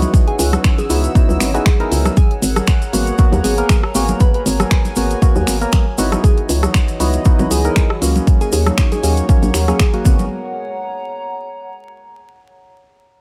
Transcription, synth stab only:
Already playing: B3 D#4 E4 F#4
0.90 B3 D#4 E4 F#4
1.15 B3 D#4 E4 F#4
1.54 B3 D#4 E4 F#4
1.80 B3 D#4 E4 A#4
2.93 A#3 B3 F#4
3.18 A#3 B3 F#4
3.58 A#3 B3 A#4
3.95 A#3 B3 F#4
4.96 A#3 B3 F#4
5.22 A#3 B3 F#4
5.61 A#3 B3 A#4
5.98 B3 D#4 E4 F#4
7.00 B3 D#4 E4 F#4
7.25 B3 D#4 E4 F#4
7.64 B3 D#4 E4 A#4
8.01 F#3 A#3 C#4
9.03 F#3 A#3 C#4
9.29 F#3 A#3 C#4
9.68 F#3 A#3 C#4
9.93 F#3 A#3 F#4
10.05 A#3 B3 F#4

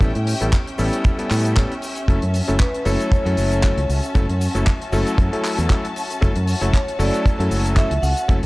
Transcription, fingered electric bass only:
0.01 A1
0.16 A2
0.41 A1
0.79 A1
1.31 A2
2.08 F#1
2.23 F#2
2.49 F#1
2.86 F#1
3.11 muted fingered electric bass stroke
3.26 F#2
3.38 F#1
3.77 C#2
3.89 C#2
4.15 F#1
4.29 F#2
4.55 F#1
4.92 F#1
5.18 F#2
5.58 E2
6.22 F#1
6.36 F#2
6.62 F#1
6.99 F#1
7.26 muted fingered electric bass stroke
7.39 F#2
7.51 F#1
7.91 C#2
8.03 C#2
8.29 F#1

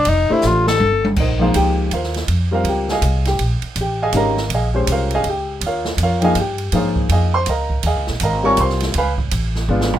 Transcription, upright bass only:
0.06 F1
0.30 muted upright bass stroke
0.43 A1
0.80 G1
1.17 A#1
1.55 C#2
1.91 D#2
2.28 F2
2.64 C#2
3.02 C2
3.39 A#1
3.62 muted upright bass stroke
3.76 A1
4.13 G#1
4.50 A#1
4.87 C2
5.24 C#2
5.61 D#2
5.97 F2
6.35 G2
6.72 G#2
7.09 F2
7.47 C#2
7.83 D#2
7.96 C#2
8.09 A#1
8.21 G#1
8.58 C2
8.95 C#2
9.32 A1
9.69 G#1

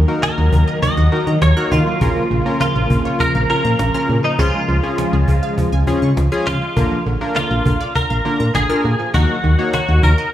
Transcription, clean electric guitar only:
0.23 A#4
0.83 D#5
1.42 C#5
1.72 F4
2.61 F4
3.20 A#4
3.50 A#4
4.24 D#4
4.39 F4
6.47 F4
7.36 F4
7.96 A#4
8.55 G#4
9.14 F#4
9.74 F#4
10.03 A#4

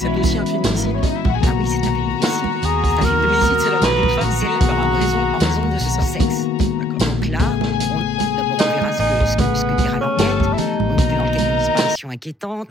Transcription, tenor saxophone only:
2.23 F#4
2.65 G#4
3.04 A#4
3.84 B4
4.24 F#4
8.59 D#4
8.99 D#4
9.39 B3
10.01 C#4
10.53 E4
10.58 D#4

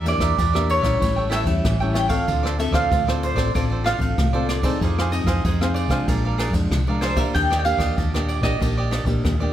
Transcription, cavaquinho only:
0.06 muted cavaquinho stroke
0.20 A#4 D5 E5
0.37 G4 A#4 D5 E5
0.53 A#4 D5 E5
0.81 A#4 D5 E5
0.99 E4 A4 C#5 G5
1.16 A4 C#5 G5
1.30 E4 A4 C#5 G5
1.45 muted cavaquinho stroke
1.80 A4 C#5 G5
1.93 E4 A4 C#5 G5
2.08 A4 C#5 G5
2.27 F4 A4 C5 D5
2.43 A4 C5 D5
2.59 muted cavaquinho stroke
2.72 A4 C5 D5
2.91 F4 A4 C5 D5
3.07 A4 C5 D5
3.36 A4 C5 D5
3.54 F4 A4 C5 D5
3.70 A4 C5 D5
3.84 F4 A4 C5 D5
3.99 muted cavaquinho stroke
4.33 A4 C5 D5
4.49 F4 A4 C5 D5
4.63 A4 C5 D5
4.82 D#4 G#4 C5 F5
4.99 G#4 C5 F5
5.13 muted cavaquinho stroke
5.27 G#4 C5 F5
5.45 D#4 G#4 C5 F5
5.61 G#4 C5 F5
5.90 G#4 C5 F5
6.08 G#4 A#4 D5 F5
6.25 A#4 D5 F5
6.38 G#4 A#4 D5 F5
6.54 muted cavaquinho stroke
6.88 A#4 D5 F5
7.02 G#4 A#4 D5 F5
7.17 A#4 D5 F5
7.34 D4 G4 D5 D#5
7.50 G4 D5 D#5
7.64 muted cavaquinho stroke
7.78 G4 D5 D#5
7.96 D4 G4 D5 D#5
8.14 G4 D5 D#5
8.43 G4 D5 D#5
8.60 D4 G4 D5 D#5
8.78 G4 D5 D#5
8.91 D4 G4 D5 D#5
9.06 muted cavaquinho stroke
9.40 G4 D5 D#5

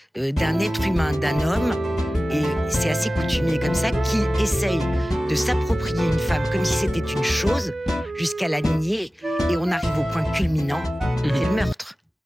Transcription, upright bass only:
0.37 A1
0.96 E2
1.36 E2
1.55 E2
2.15 E2
2.74 A1
3.33 C2
3.72 C2
3.92 C2
4.51 C2
5.10 D2
5.69 A1
6.09 A1
6.28 A1
6.87 D2
7.47 E2
7.86 E2
8.65 E2
9.40 E2
9.83 A1
10.42 E2
11.01 B1
11.60 B1

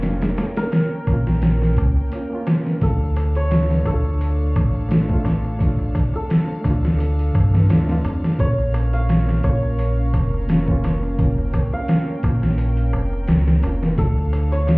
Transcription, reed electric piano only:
Already playing: C#4 F4
0.00 A#3 C#4
0.09 F4
1.03 A#3
1.08 C#4
1.13 F4
2.11 A#3 C#4
2.15 F4
2.30 A#3 C#4
2.35 F4
2.78 A3
2.83 D4
2.88 F4
3.82 A3
3.87 D4
3.92 F4
4.89 A3 D4
4.94 F4
5.09 A3 D4
5.14 F4
5.57 A3
5.62 D4
5.66 F4
6.61 A3
6.66 D4
6.70 F4
7.68 A3 D4
7.72 F4
7.86 A3 D4
7.91 F4
8.35 A#3
8.40 C#4
8.45 F4
9.40 A#3
9.45 C#4
9.50 F4
10.47 A#3 C#4
10.52 F4
10.67 A#3 C#4
10.72 F4
11.15 A#3
11.20 C#4
11.25 F4
12.19 A#3
12.24 C#4
12.29 F4
13.62 A#3 C#4
13.67 F4
13.94 A3
13.99 D4
14.04 F4

